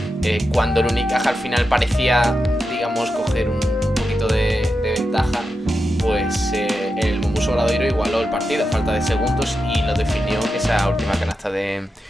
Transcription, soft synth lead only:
0.00 0.20 D#5 medium
0.56 1.54 G5 loud
1.94 2.57 D#5 loud
2.60 3.16 F5 loud
3.14 3.30 D#5 medium
3.29 3.99 C5 loud
3.97 4.30 A#4 medium
4.32 5.63 B4 medium
6.01 6.99 G5 loud
7.37 8.07 D#5 loud
8.05 8.61 F5 loud
8.60 8.75 D#5 medium
8.74 9.43 G5 loud
9.41 10.09 F5 loud
10.10 10.79 D#5 medium
10.77 10.88 F5 medium
10.87 11.00 D#5 medium
10.98 11.08 D5 medium
11.06 11.13 D#5 medium

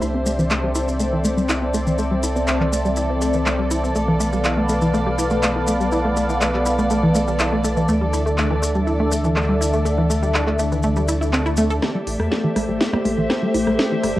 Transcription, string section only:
0.00 12.91 E3 medium
0.00 1.59 D4 medium
0.00 1.08 G4 medium
0.00 0.86 C5 medium
0.44 12.76 A4 medium
0.83 13.15 D5 medium
11.82 14.19 G4 medium
11.97 14.19 E5 medium
12.24 14.19 C5 medium

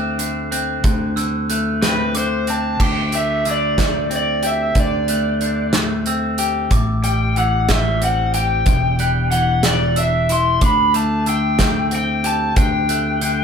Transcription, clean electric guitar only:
0.00 0.18 D3 medium
0.00 1.17 A3 medium
0.00 0.50 C4 medium
0.19 0.83 D3 medium
0.52 1.81 C4 medium
0.84 1.16 D3 medium
1.17 2.14 D3 medium
1.50 2.81 A3 medium
1.82 2.47 C4 medium
2.15 2.79 D3 medium
2.48 2.80 C4 medium
2.80 3.45 D3 medium
3.13 3.78 A3 medium
3.46 4.74 D3 medium
3.79 5.08 A3 soft
4.10 6.06 C4 medium
4.43 6.38 G4 medium
4.75 5.40 D3 medium
5.09 5.73 A3 soft
5.42 6.72 D3 medium
5.74 6.72 A3 soft
6.07 6.72 C4 medium
6.39 6.74 G4 medium
6.71 8.34 A2 medium
7.04 7.69 G3 medium
7.37 8.67 E3 medium
7.69 8.99 G3 medium
8.02 8.67 C4 soft
8.34 10.29 G4 medium
8.67 10.30 E2 medium
8.99 9.64 G3 medium
9.32 10.61 E3 medium
9.65 10.94 G3 soft
9.97 11.92 D4 soft
10.30 10.62 E4 medium
10.62 11.26 D3 medium
10.94 11.59 A3 medium
11.27 12.56 D3 medium
11.59 12.89 A3 soft
11.92 13.44 C4 medium
12.24 13.44 G4 medium
12.57 13.21 D3 medium
12.90 13.44 A3 medium
13.22 13.44 D3 medium

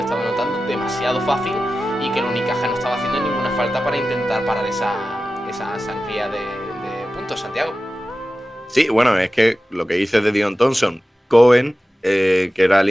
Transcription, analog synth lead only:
0.05 0.71 B4 loud
0.74 1.10 G4 loud
1.09 1.46 F#4 loud
1.44 1.81 G4 loud
1.79 2.13 A4 loud
2.14 2.80 B4 loud
2.84 3.20 D5 loud
3.19 3.88 C5 loud
3.89 4.95 B4 loud
4.94 5.63 G4 loud
5.63 6.12 A4 loud
6.12 6.33 G4 loud
6.33 6.70 G4 loud
6.68 7.03 F#4 loud
7.03 7.74 G4 loud
7.73 8.09 A4 loud
8.08 10.86 C5 loud

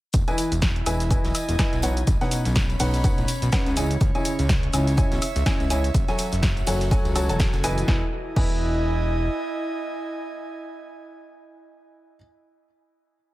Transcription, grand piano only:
0.28 0.51 E3 medium
0.28 0.51 E4 medium
0.28 0.51 B4 medium
0.28 0.51 D#5 medium
0.28 0.51 G#5 medium
0.86 1.08 E3 medium
0.86 1.08 E4 medium
0.86 1.08 B4 medium
0.86 1.08 D#5 medium
0.86 1.08 G#5 medium
1.11 1.34 E3 medium
1.11 1.34 E4 medium
1.11 1.34 B4 medium
1.11 1.34 D#5 medium
1.11 1.34 G#5 medium
1.59 1.75 E4 medium
1.59 1.75 B4 medium
1.59 1.75 D#5 medium
1.59 1.75 G#5 loud
1.83 1.99 B2 medium
1.83 1.99 D#4 medium
1.83 1.99 B4 medium
1.83 1.99 C#5 medium
1.83 1.99 F#5 medium
2.21 2.44 B2 medium
2.21 2.44 D#4 medium
2.21 2.44 B4 medium
2.21 2.44 C#5 medium
2.21 2.44 F#5 medium
2.80 3.02 B2 medium
2.80 3.02 D#4 medium
2.80 3.02 B4 medium
2.80 3.02 C#5 medium
2.80 3.02 F#5 medium
3.04 3.27 B2 medium
3.04 3.27 D#4 medium
3.04 3.27 B4 medium
3.04 3.27 C#5 medium
3.04 3.27 F#5 medium
3.53 3.68 C#3 medium
3.53 3.68 D#4 medium
3.53 3.68 B4 medium
3.53 3.68 C#5 medium
3.53 3.68 F#5 loud
3.77 3.93 C#3 medium
3.77 3.93 E4 medium
3.77 3.93 C#5 medium
3.77 3.93 D#5 medium
3.77 3.93 G#5 medium
4.15 4.38 C#3 medium
4.15 4.38 E4 medium
4.15 4.38 C#5 medium
4.15 4.38 D#5 medium
4.15 4.38 G#5 medium
4.73 4.95 C#3 medium
4.73 4.95 E4 medium
4.73 4.95 C#5 medium
4.73 4.95 D#5 medium
4.73 4.95 G#5 medium
4.98 5.21 C#3 medium
4.98 5.21 E4 medium
4.98 5.21 C#5 medium
4.98 5.21 D#5 medium
4.98 5.21 G#5 loud
5.46 5.62 C#3 loud
5.46 5.62 E4 medium
5.46 5.62 C#5 medium
5.46 5.62 D#5 medium
5.46 5.62 G#5 loud
5.70 5.86 E4 medium
5.70 5.86 C#5 medium
5.70 5.86 D#5 medium
5.70 5.86 G#5 medium
6.08 6.31 F#3 medium
6.08 6.31 F#4 medium
6.08 6.31 A4 medium
6.08 6.31 C#5 medium
6.08 6.31 G#5 medium
6.67 6.89 F#3 medium
6.67 6.89 F#4 medium
6.67 6.89 A4 medium
6.67 6.89 C#5 medium
6.67 6.89 G#5 medium
6.91 7.13 F#3 medium
6.91 7.13 F#4 medium
6.91 7.13 A4 medium
6.91 7.13 C#5 medium
6.91 7.13 G#5 medium
7.15 7.27 F#3 medium
7.15 7.27 F#4 medium
7.15 7.27 A4 medium
7.15 7.27 C#5 medium
7.15 7.27 A5 loud
7.29 7.52 F#3 medium
7.29 7.52 F#4 medium
7.29 7.52 A4 medium
7.29 7.52 C#5 medium
7.29 7.52 A5 medium
7.64 7.99 E3 loud
7.64 7.87 E4 medium
7.64 7.87 B4 medium
7.64 7.87 D#5 medium
7.64 7.87 G#5 loud
7.88 8.03 E4 medium
7.88 8.03 B4 medium
7.88 8.03 D#5 medium
7.88 8.03 G#5 loud
8.36 12.16 E4 medium
8.36 12.16 B4 medium
8.36 12.16 D#5 medium
8.36 12.16 G#5 medium

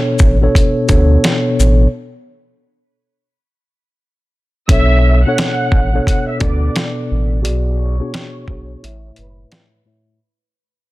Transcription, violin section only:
4.69 5.22 E5 loud
4.69 5.22 E6 medium
5.24 6.03 F#5 medium
5.24 6.03 F#6 medium
6.07 6.26 F#5 medium
6.07 6.27 F#6 medium
6.28 6.40 E5 medium
6.28 6.40 E6 medium
6.42 6.73 D5 medium
6.42 6.73 D6 medium
7.79 9.13 C#5 medium
7.79 9.13 C#6 medium
9.18 9.49 B4 medium
9.18 9.49 B5 medium

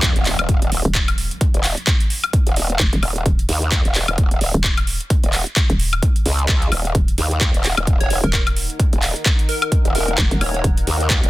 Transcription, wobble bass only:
0.00 0.14 D#2 loud
0.16 0.37 D#1 loud
0.39 0.70 D#1 loud
0.72 0.83 D#1 loud
1.54 1.75 D#1 loud
2.47 2.78 D#1 loud
3.03 3.24 D#1 loud
3.49 3.83 D#2 loud
3.85 4.06 D#1 loud
4.08 4.40 D#1 loud
4.41 4.52 D#1 loud
5.24 5.45 D#1 loud
6.26 6.70 C#2 loud
6.72 6.93 D#1 loud
7.18 7.52 D#2 loud
7.54 7.75 D#1 loud
7.78 8.09 D#1 medium
8.10 8.22 D#1 loud
8.93 9.14 D#1 loud
9.85 10.16 D#1 loud
10.41 10.63 D#1 loud
10.87 11.21 D#2 loud
11.24 11.29 D#1 loud

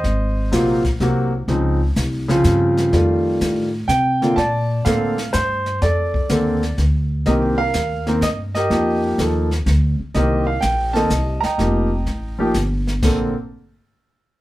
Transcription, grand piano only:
0.00 0.82 C5 medium
0.00 0.81 D#5 medium
0.52 0.81 C3 medium
0.52 0.81 F#3 medium
0.52 0.82 A#3 medium
0.52 0.82 F4 medium
1.01 1.30 C3 medium
1.01 1.30 F#3 medium
1.01 1.30 A#3 medium
1.01 1.31 F#4 medium
1.48 1.78 C#3 medium
1.48 1.78 F3 soft
1.48 1.78 C4 soft
1.48 1.79 D#4 medium
2.28 2.89 C#3 medium
2.28 2.90 F3 medium
2.28 2.90 C4 medium
2.28 2.90 F4 medium
2.92 3.67 D#3 medium
2.92 3.67 G3 soft
2.92 3.67 A3 medium
2.92 3.68 F4 medium
3.88 4.38 G5 medium
4.22 4.36 D3 medium
4.22 4.36 A#3 medium
4.22 4.36 C4 medium
4.22 4.36 F4 medium
4.36 5.14 D5 medium
4.36 4.81 A5 medium
4.85 5.15 D3 medium
4.85 5.15 A#3 medium
4.85 5.15 C4 medium
4.85 5.15 A4 medium
4.85 5.35 F5 medium
5.33 5.78 C5 medium
5.82 6.30 A4 medium
5.82 6.74 D5 medium
6.30 6.59 D3 medium
6.30 6.59 A#3 soft
6.30 6.60 C4 soft
6.30 6.60 A4 medium
7.26 7.55 D#3 medium
7.26 7.56 A#3 medium
7.26 7.56 C4 medium
7.26 7.56 G4 medium
7.26 7.59 A#4 medium
7.26 7.34 D#5 medium
7.58 8.07 A#4 medium
7.58 8.03 F5 loud
8.07 8.21 D#3 medium
8.07 8.21 A#3 medium
8.07 8.21 C4 medium
8.07 8.21 A#4 medium
8.23 8.28 D#5 medium
8.55 8.70 G4 medium
8.55 9.15 A#4 medium
8.55 8.99 D#5 medium
8.70 9.17 F3 medium
8.70 9.17 A#3 soft
8.70 9.17 D#4 soft
8.70 9.17 G4 medium
9.19 9.48 F3 soft
9.19 9.48 A#3 soft
9.19 9.48 D#4 soft
9.19 9.48 A4 medium
10.15 10.44 D#3 medium
10.15 10.44 A#3 soft
10.15 10.44 C4 soft
10.15 10.45 G4 medium
10.15 10.92 A#4 medium
10.15 10.45 D#5 medium
10.47 10.61 F5 medium
10.61 10.92 G5 medium
10.93 11.08 D#3 medium
10.93 11.09 A#3 medium
10.93 11.09 C4 medium
10.93 11.09 A4 medium
10.93 11.43 D#5 medium
10.93 11.44 A5 medium
11.41 12.51 D#5 medium
11.41 12.51 G5 medium
11.41 12.49 A#5 medium
11.58 11.87 F3 medium
11.58 11.88 A#3 medium
11.58 11.88 D#4 soft
11.58 11.88 G4 medium
12.39 12.53 F3 medium
12.39 12.53 A#3 medium
12.39 12.53 D#4 medium
12.39 12.54 G4 medium
13.03 13.32 D3 medium
13.03 13.32 A#3 medium
13.03 13.32 C4 medium
13.03 13.33 A4 medium

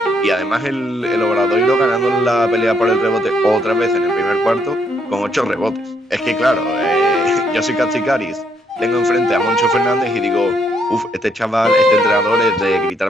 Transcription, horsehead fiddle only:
0.05 0.37 G4 medium
0.37 0.82 D#4 medium
1.02 1.53 F4 medium
1.51 1.99 G4 loud
2.01 2.30 G4 medium
2.33 2.82 F4 medium
2.81 3.28 G4 medium
3.28 3.58 G4 medium
3.62 4.10 F4 medium
4.09 4.58 G4 medium
4.57 4.88 F4 medium
4.88 5.00 C4 medium
4.98 5.07 D#4 medium
5.05 5.15 C4 medium
5.13 5.24 D#4 medium
5.22 5.31 C4 medium
5.29 5.39 D#4 medium
5.37 5.47 C4 medium
5.46 5.56 D#4 medium
5.55 5.87 C4 medium
6.19 6.84 D#4 medium
6.83 7.16 G4 loud
7.14 7.48 F4 medium
7.47 8.44 D#4 medium
8.77 9.42 F4 loud
9.40 9.74 A#4 medium
9.73 10.04 G4 loud
10.04 10.97 F4 medium
11.65 12.00 C5 loud
11.98 12.30 A#4 loud
12.31 12.60 A#4 medium
12.63 12.90 G4 medium

